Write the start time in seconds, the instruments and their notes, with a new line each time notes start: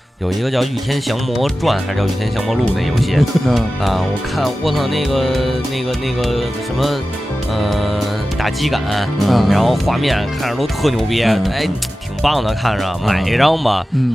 0.31 snare
0.61 snare
0.77 snare
0.91 snare
1.07 snare
1.19 mid tom
1.35 mid tom
1.49 fingered electric bass G1, string section G3 F#5 B5 D6, tine electric piano B3 D4 F#4 A4, muted clean electric guitar stroke, kick, closed hi-hat
1.65 clean electric guitar B3 D4 F#4
1.79 clean electric guitar B3 D4 F#4, snare, closed hi-hat
1.95 fingered electric bass G1, tine electric piano B3 D4 F#4 B4, muted clean electric guitar stroke
2.08 muted clean electric guitar stroke, snare, closed hi-hat, tambourine
2.24 fingered electric bass B1, muted clean electric guitar stroke
2.38 clean electric guitar B3 D4 F#4, closed hi-hat
2.54 fingered electric bass G1, tine electric piano B3 D4 F#4 A4, muted clean electric guitar stroke
2.67 fingered electric bass B1, muted clean electric guitar stroke, kick, closed hi-hat
2.84 clean electric guitar B3 D4 F#4
2.97 fingered electric bass B1, muted clean electric guitar stroke, kick, closed hi-hat
3.14 muted clean electric guitar stroke
3.27 muted clean electric guitar stroke, snare, closed hi-hat, tambourine
3.43 fingered electric bass G1, muted clean electric guitar stroke
3.56 fingered electric bass E1, clean electric guitar B3 D4 F#4, kick, closed hi-hat
3.72 fingered electric bass F#1, clean electric guitar B3 D4 F#4
3.86 fingered electric bass G1, tine electric piano B3 D4 F#4 A4, muted clean electric guitar stroke, kick, closed hi-hat
4.02 clean electric guitar B3 D4 F#4
4.15 clean electric guitar B3 D4 F#4, snare, closed hi-hat
4.32 fingered electric bass G2, tine electric piano B3 D4 F#4 B4, muted clean electric guitar stroke
4.45 muted clean electric guitar stroke, snare, closed hi-hat, tambourine
4.62 fingered electric bass G1, muted clean electric guitar stroke
4.75 fingered electric bass G2, clean electric guitar B3 D4 F#4, closed hi-hat
4.91 tine electric piano B3 D4 F#4 B4, muted clean electric guitar stroke
5.05 fingered electric bass E2, muted clean electric guitar stroke, kick, closed hi-hat
5.21 clean electric guitar B3 D4 F#4
5.34 fingered electric bass D2, clean electric guitar B3 D4 F#4, kick, closed hi-hat
5.50 muted clean electric guitar stroke
5.64 muted clean electric guitar stroke, snare, closed hi-hat, tambourine
5.81 muted clean electric guitar stroke
5.93 fingered electric bass B1, clean electric guitar B3 D4 F#4, kick, closed hi-hat
6.11 clean electric guitar B3 D4 F#4
6.23 fingered electric bass C2, tine electric piano D4 E4 G4 A4, string section A4 E5 C6, muted clean electric guitar stroke, kick, closed hi-hat
6.41 clean electric guitar A3 D4 E4
6.53 clean electric guitar A3 D4 E4, snare, closed hi-hat
6.69 fingered electric bass C2, tine electric piano D4 E4 G4 C5, muted clean electric guitar stroke
6.83 muted clean electric guitar stroke, snare, closed hi-hat, tambourine
6.99 fingered electric bass E2, muted clean electric guitar stroke
7.13 clean electric guitar A3 D4 E4, snare, closed hi-hat
7.29 fingered electric bass C2, tine electric piano D4 E4 G4 C5, muted clean electric guitar stroke
7.42 fingered electric bass E2, muted clean electric guitar stroke, kick, closed hi-hat
7.59 clean electric guitar A3 D4 E4
7.72 fingered electric bass E2, clean electric guitar A3 D4 E4, kick, closed hi-hat
7.89 muted clean electric guitar stroke
8.01 muted clean electric guitar stroke, snare, closed hi-hat, tambourine
8.19 fingered electric bass C2, muted clean electric guitar stroke
8.31 fingered electric bass D2, clean electric guitar G3 C4 E4, tine electric piano C4 E4 G4 A4, string section G4, kick, closed hi-hat
8.48 fingered electric bass C2, clean electric guitar G3 C4 E4
8.61 fingered electric bass D2, muted clean electric guitar stroke, closed hi-hat
8.77 clean electric guitar G3 C4 E4
8.91 clean electric guitar G3 C4 E4, snare, closed hi-hat
9.06 fingered electric bass D3, tine electric piano C4 E4 G4 A4, muted clean electric guitar stroke
9.20 muted clean electric guitar stroke, snare, closed hi-hat, tambourine
9.36 fingered electric bass D2, muted clean electric guitar stroke
9.49 fingered electric bass D3, clean electric guitar G3 C4 E4, open hi-hat
9.65 tine electric piano C4 E4 G4 A4, muted clean electric guitar stroke
9.80 fingered electric bass C3, muted clean electric guitar stroke, kick, closed hi-hat
9.95 clean electric guitar G3 C4 E4
10.09 fingered electric bass D2, clean electric guitar G3 C4 E4, kick, closed hi-hat
10.25 horn section A3 G4 C5, muted clean electric guitar stroke
10.39 muted clean electric guitar stroke, snare, closed hi-hat, tambourine
10.55 muted clean electric guitar stroke
10.68 fingered electric bass F#1, clean electric guitar G3 C4 E4, horn section A3 G4 C5, grand piano E5, kick, open hi-hat
10.84 clean electric guitar G3 C4 E4
10.99 fingered electric bass G1, grand piano F#5, kick, crash
11.16 closed hi-hat
11.28 grand piano E5, closed hi-hat
11.45 fingered electric bass G1, kick, closed hi-hat
11.59 grand piano D5, snare
11.75 fingered electric bass B1, closed hi-hat
11.89 snare, closed hi-hat
12.04 fingered electric bass G1, closed hi-hat
12.17 fingered electric bass B1, grand piano D5, kick, closed hi-hat
12.35 closed hi-hat
12.47 fingered electric bass B1, grand piano E5, kick, closed hi-hat
12.64 closed hi-hat
12.77 grand piano D5, snare
12.94 fingered electric bass G1, closed hi-hat
13.07 fingered electric bass E1, grand piano D5, closed hi-hat
13.24 fingered electric bass F#1, closed hi-hat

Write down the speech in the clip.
有一个叫《御天降魔传》还是叫《御天降魔录》那游戏那啊，我看我操那个那个那个什么呃打击感，嗯，然后画面看着都特牛逼，嗯哎嗯，挺棒的，看着嗯。买一张吧，嗯。